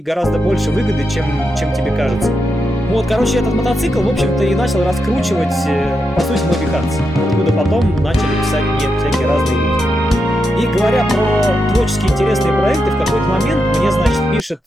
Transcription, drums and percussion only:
6.19 snare soft
6.35 snare soft
6.52 snare soft
6.67 high tom soft
6.83 high tom medium
6.99 mid tom soft
7.16 mid tom medium
7.32 mid tom medium
7.49 mid tom medium
7.66 floor tom medium
7.82 floor tom medium
7.98 floor tom medium
8.14 kick medium
8.14 crash medium
8.47 closed hi-hat soft
8.80 closed hi-hat soft
9.12 cross-stick medium
9.12 closed hi-hat medium
9.46 closed hi-hat soft
9.79 closed hi-hat soft
10.11 kick medium
10.11 closed hi-hat medium
10.44 closed hi-hat soft
10.78 closed hi-hat soft
11.10 cross-stick medium
11.10 closed hi-hat medium
11.43 closed hi-hat soft
11.75 kick medium
11.75 closed hi-hat soft
12.08 kick medium
12.08 closed hi-hat medium
12.41 closed hi-hat soft
12.74 closed hi-hat soft
13.06 cross-stick medium
13.06 closed hi-hat medium
13.41 closed hi-hat soft
13.74 closed hi-hat soft
14.06 kick medium
14.06 closed hi-hat medium

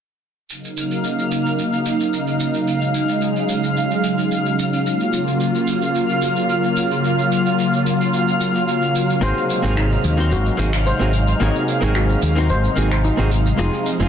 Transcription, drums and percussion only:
0.50 shaker soft
0.65 shaker soft
0.77 shaker medium
0.91 shaker soft
1.04 shaker soft
1.19 shaker soft
1.32 shaker medium
1.46 shaker soft
1.59 shaker soft
1.73 shaker soft
1.86 shaker medium
2.00 shaker soft
2.13 shaker soft
2.27 shaker soft
2.40 shaker medium
2.54 shaker soft
2.68 shaker soft
2.82 shaker soft
2.95 shaker medium
3.09 shaker soft
3.22 shaker soft
3.36 shaker soft
3.49 shaker medium
3.63 shaker soft
3.77 shaker soft
3.91 shaker soft
4.04 shaker medium
4.18 shaker soft
4.32 shaker soft
4.46 shaker soft
4.59 shaker medium
4.73 shaker soft
4.86 shaker soft
5.00 shaker soft
5.13 shaker medium
5.27 shaker soft
5.40 shaker soft
5.55 shaker soft
5.68 shaker medium
5.82 shaker soft
5.95 shaker soft
6.09 shaker soft
6.22 shaker medium
6.36 shaker soft
6.50 shaker soft
6.64 shaker soft
6.77 shaker medium
6.91 shaker soft
7.05 shaker soft
7.19 shaker soft
7.32 shaker medium
7.46 shaker soft
7.59 shaker soft
7.74 shaker soft
7.86 shaker medium
8.01 shaker soft
8.14 shaker soft
8.28 shaker soft
8.41 shaker medium
8.55 shaker soft
8.68 shaker soft
8.82 shaker soft
8.96 shaker medium
9.10 shaker soft
9.23 shaker soft
9.37 shaker soft
9.50 shaker medium
9.64 shaker soft
9.77 finger snap medium
9.77 shaker soft
9.92 shaker soft
10.04 shaker medium
10.19 shaker soft
10.32 shaker soft
10.46 shaker soft
10.59 shaker medium
10.73 finger snap medium
10.73 shaker soft
10.86 shaker soft
11.01 shaker soft
11.13 shaker medium
11.28 shaker soft
11.41 shaker soft
11.55 shaker soft
11.68 shaker medium
11.82 shaker soft
11.95 finger snap medium
11.95 shaker soft
12.09 shaker soft
12.22 shaker medium
12.37 shaker soft
12.50 shaker soft
12.64 shaker soft
12.77 shaker medium
12.91 finger snap medium
12.91 shaker soft
13.04 shaker soft
13.19 shaker soft
13.31 shaker medium
13.46 shaker soft
13.59 shaker soft
13.74 shaker soft
13.86 shaker medium
14.01 shaker soft

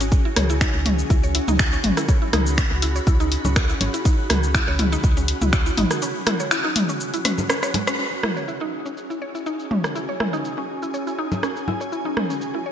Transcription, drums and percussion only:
0.01 open hi-hat soft
0.01 shaker soft
0.12 kick loud
0.12 shaker soft
0.36 cross-stick medium
0.36 open hi-hat medium
0.36 high tom medium
0.50 shaker soft
0.61 finger snap medium
0.61 kick loud
0.61 shaker medium
0.86 open hi-hat loud
0.86 high tom medium
0.99 shaker soft
1.10 kick loud
1.10 shaker medium
1.23 shaker soft
1.35 open hi-hat loud
1.48 high tom medium
1.48 shaker soft
1.59 finger snap medium
1.59 kick loud
1.59 shaker medium
1.73 shaker soft
1.84 open hi-hat loud
1.84 high tom medium
1.97 cross-stick medium
1.97 open hi-hat soft
1.97 shaker soft
2.09 kick loud
2.09 shaker medium
2.33 cross-stick medium
2.33 open hi-hat medium
2.33 high tom medium
2.46 shaker soft
2.58 finger snap medium
2.58 kick loud
2.58 shaker medium
2.82 open hi-hat medium
2.96 shaker soft
3.07 kick loud
3.07 shaker medium
3.20 shaker soft
3.32 open hi-hat medium
3.45 low conga medium
3.45 shaker soft
3.56 finger snap medium
3.56 kick loud
3.56 cross-stick medium
3.56 shaker medium
3.69 shaker soft
3.81 open hi-hat medium
3.81 low conga medium
3.94 open hi-hat soft
3.94 shaker soft
4.05 kick loud
4.05 shaker medium
4.30 cross-stick medium
4.30 open hi-hat medium
4.30 high tom medium
4.43 shaker soft
4.54 finger snap medium
4.54 kick loud
4.54 shaker medium
4.79 open hi-hat medium
4.79 high tom medium
4.92 shaker soft
5.04 kick loud
5.04 shaker medium
5.17 shaker soft
5.28 open hi-hat medium
5.42 high tom medium
5.42 shaker soft
5.53 finger snap medium
5.53 kick loud
5.53 shaker medium
5.66 shaker soft
5.77 open hi-hat medium
5.77 high tom medium
5.91 cross-stick medium
5.91 open hi-hat soft
5.91 shaker soft
6.02 shaker medium
6.27 cross-stick medium
6.27 open hi-hat medium
6.27 high tom medium
6.40 shaker soft
6.51 finger snap loud
6.51 shaker medium
6.76 open hi-hat medium
6.76 high tom medium
6.89 shaker soft
7.00 shaker medium
7.14 open hi-hat soft
7.14 shaker soft
7.25 cross-stick medium
7.25 open hi-hat medium
7.25 high tom soft
7.38 low conga medium
7.38 shaker soft
7.50 cross-stick medium
7.50 shaker medium
7.63 cross-stick medium
7.63 shaker soft
7.74 open hi-hat medium
7.74 low conga medium
7.87 cross-stick medium
7.87 open hi-hat soft
7.87 shaker soft
7.99 shaker medium
8.23 cross-stick medium
8.23 high tom medium
8.37 shaker soft
8.48 shaker medium
8.86 shaker soft
8.97 shaker medium
9.10 shaker soft
9.35 shaker soft
9.46 shaker medium
9.60 shaker soft
9.71 high tom medium
9.84 cross-stick medium
9.84 shaker soft
9.96 shaker soft
10.20 cross-stick medium
10.20 high tom medium
10.33 shaker soft
10.45 shaker medium
10.83 shaker soft
10.94 shaker soft
11.07 shaker soft
11.32 low conga medium
11.32 shaker soft
11.43 cross-stick medium
11.43 shaker soft
11.56 shaker soft
11.68 low conga medium
11.81 shaker soft
11.92 shaker soft
12.17 cross-stick medium
12.17 high tom medium
12.30 shaker soft
12.41 shaker soft

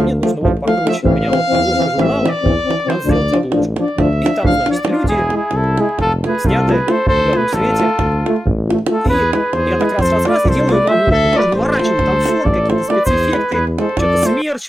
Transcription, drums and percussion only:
0.23 davul high medium
0.45 davul low medium
0.57 davul high soft
0.68 davul high medium
0.87 davul high medium
0.97 davul high soft
1.05 davul low medium
1.33 davul high medium
1.44 davul high soft
1.55 davul high medium
1.68 davul high soft
1.82 davul high medium
1.91 davul high soft
1.99 davul high medium
2.26 davul high medium
2.46 davul low medium
2.59 davul high soft
2.71 davul high medium
2.80 davul high soft
2.90 davul high medium
2.99 davul high soft
3.09 davul low medium
3.22 davul high soft
3.34 davul high medium
3.43 davul high soft
3.52 davul high medium
3.65 davul high soft
3.76 davul high medium
3.88 davul high soft
3.98 davul high medium
3.98 davul low medium
4.13 davul high soft
4.26 davul high medium
4.35 davul high soft
4.45 davul low medium
4.56 davul high soft
4.66 davul high medium
4.78 davul high soft
4.85 davul high medium
4.96 davul high soft
5.04 davul low medium
5.17 davul high soft
5.30 davul high medium
5.51 davul high medium
5.64 davul high soft
5.78 davul high medium
5.89 davul high soft
5.99 davul high medium
5.99 davul low medium
6.12 davul high soft
6.24 davul high medium
6.35 davul high soft
6.45 davul low medium
6.69 davul high medium
6.78 davul high soft
6.88 davul high medium
6.98 davul high soft
7.07 davul low medium
7.20 davul high soft
7.33 davul high medium
7.53 davul high medium
7.66 davul high soft
7.80 davul high medium
7.89 davul high soft
7.99 davul high medium
7.99 davul low medium
8.12 davul high soft
8.26 davul high medium
8.36 davul high soft
8.47 davul low medium
8.70 davul high medium
8.79 davul high soft
8.87 davul high medium
8.98 davul high soft
9.06 davul low medium
9.19 davul high soft
9.33 davul high medium
9.53 davul high medium
9.67 davul high soft
9.81 davul high medium
9.90 davul high soft
9.99 davul high medium
9.99 davul low medium
10.13 davul high soft
10.25 davul high medium
10.37 davul high soft
10.45 davul low medium
10.69 davul high medium
10.77 davul high soft
10.87 davul high medium
10.97 davul high soft
11.07 davul low medium
11.20 davul high soft
11.33 davul high medium
11.43 davul high soft
11.52 davul high medium
11.66 davul high soft
11.79 davul high medium
11.99 davul high medium
11.99 davul low medium
12.12 davul high soft
12.25 davul high medium
12.37 davul high soft
12.46 davul low medium
12.58 davul high soft
12.70 davul high medium
12.80 davul high soft
12.90 davul high medium
12.99 davul high soft
13.06 davul low medium
13.21 davul high soft
13.33 davul high medium
13.52 davul high medium
13.67 davul high soft
13.78 davul high medium
13.89 davul high soft
13.97 davul high medium
13.97 davul low medium
14.10 davul high soft
14.23 davul high medium
14.33 davul high soft

